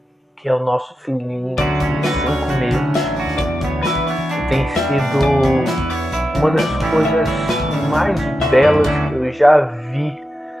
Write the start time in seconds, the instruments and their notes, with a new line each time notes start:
1.58 picked electric bass D2, clean electric guitar D2 D3 F#3 C#4 F#4 D5, kick, closed hi-hat
1.80 clean electric guitar C#4 C#5, kick, closed hi-hat
1.91 picked electric bass D3
2.03 clean electric guitar D3 F#4 B4, snare, closed hi-hat
2.14 picked electric bass D2, kick
2.26 clean electric guitar C#4 C#5, open hi-hat
2.48 picked electric bass A1, clean electric guitar F#4, closed hi-hat
2.70 clean electric guitar A2, picked electric bass D3, kick, closed hi-hat
2.75 clean electric guitar C#4
2.94 clean electric guitar F#3 E5, snare, closed hi-hat
3.04 picked electric bass A1
3.16 clean electric guitar F#4 D5, open hi-hat
3.27 picked electric bass D#2, snare
3.38 picked electric bass E2, clean electric guitar E2 D5, kick, closed hi-hat
3.61 picked electric bass D2, clean electric guitar B3 C#5, kick, closed hi-hat
3.83 picked electric bass E3, clean electric guitar E3 B4, snare, closed hi-hat
3.87 clean electric guitar E4
3.95 kick
4.07 clean electric guitar B3 C#5, open hi-hat
4.18 picked electric bass E3
4.29 clean electric guitar D4, closed hi-hat
4.41 picked electric bass B1
4.52 clean electric guitar B2 B3, kick, closed hi-hat
4.75 picked electric bass E2, clean electric guitar G3 E5, snare, closed hi-hat
4.98 picked electric bass A2, clean electric guitar D4 D5, open hi-hat
5.11 snare
5.21 picked electric bass E2, clean electric guitar E2 D5, kick, closed hi-hat
5.43 clean electric guitar B3 C#5, kick, closed hi-hat
5.55 picked electric bass E3
5.66 clean electric guitar E3 E4 B4, snare, closed hi-hat
5.77 picked electric bass E2, kick
5.90 clean electric guitar B3 C#5, open hi-hat
6.12 picked electric bass B1, clean electric guitar E4, closed hi-hat
6.35 clean electric guitar F#2, picked electric bass E3, kick, closed hi-hat
6.58 clean electric guitar G#2 D5, snare, closed hi-hat
6.69 picked electric bass B1
6.80 picked electric bass A1, clean electric guitar A2 E3 G3 C#4 C#5, kick, open hi-hat
6.85 clean electric guitar E4
7.03 clean electric guitar C#4 E5, closed hi-hat
7.25 picked electric bass G1, clean electric guitar E3 E4 C#5, kick, closed hi-hat
7.48 picked electric bass A2, clean electric guitar B2 B4, snare, closed hi-hat
7.60 kick
7.71 clean electric guitar C#3 C#5, open hi-hat
7.83 picked electric bass A2
7.93 picked electric bass D2, clean electric guitar D2, closed hi-hat
8.05 picked electric bass A1
8.17 clean electric guitar C#4, kick, closed hi-hat
8.39 picked electric bass D2, clean electric guitar D3 F#4 E5, snare
8.61 picked electric bass F#2, clean electric guitar C#4 D5, mid tom
8.74 floor tom
8.84 picked electric bass D2, clean electric guitar D2 D3 F#3 C#4 F#4 D5, kick, floor tom, ride bell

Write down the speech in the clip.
que é o nosso filhinho de cinco meses, que tem sido uma das coisas mais belas que eu já vi